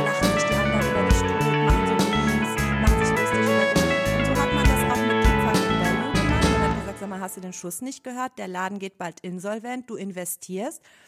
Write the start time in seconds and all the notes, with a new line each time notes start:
Already playing: D3 F#3 A3 E4 F#4 C#5
0.06 C#5
0.21 A1 D5, snare, closed hi-hat
0.37 E5
0.51 C#2 A2 D5, closed hi-hat
0.65 F#5
0.79 E4 B4 C#5, closed hi-hat
0.95 F#2 A4
1.08 D3 F#4 A4 B4, kick, closed hi-hat
1.24 C#5
1.39 D3 E4 A4, closed hi-hat
1.54 C#5
1.67 F#2 F#3 C#4 B4, kick, closed hi-hat
1.98 A4, snare, closed hi-hat
2.13 D2 E5
2.27 A2 C#5, closed hi-hat
2.42 B4
2.57 C#2 E4 G#4, closed hi-hat
2.72 A4
2.85 A1 A2 G#4 A4, kick, closed hi-hat
3.02 D5
3.15 E4 B4 E5, closed hi-hat
3.32 A2 C#5
3.46 E3 C#4 C#5, closed hi-hat
3.61 C#5
3.75 E2 C#5, snare, closed hi-hat
3.91 E5
4.05 G#1 E2 D5, closed hi-hat
4.20 E5
4.35 E4 B4 C#5, closed hi-hat
4.49 C#2 A4
4.64 A2 C#4 A4 B4, kick, closed hi-hat
4.80 E4 C#5
4.95 A2 E4 A4, closed hi-hat
5.10 C#5
5.24 C#2 E3 C#4 B4, kick, closed hi-hat
5.54 A4, snare, closed hi-hat
5.69 A1 E5
5.84 E2 C#5, closed hi-hat
6.01 B4
6.13 G#1 E4 G#4, snare
6.29 A4, floor tom
6.42 A1 A2 E3 C#4 E4 A4, snare, floor tom, splash
6.47 G#4